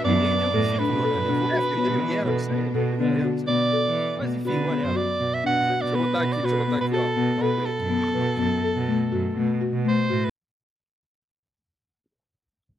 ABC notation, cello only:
X:1
M:7/4
L:1/16
Q:1/4=122
K:Bphr
V:1 name="Cello" clef=bass
F,,2 z2 A,,2 z B,, z F,, B,,2 z3 B,, E, z B,, z B,, z B,, z D,2 z2 | B,,2 z E,3 B,, z D,3 F,,2 z B,, z B,,2 z B,,3 B,,2 B,,3 B,,- | B,, z B,,2 B,,2 z F,,3 B,,2 F,,2 z B,,2 z F,,2 B,,2 z B,,2 z A,,2 |]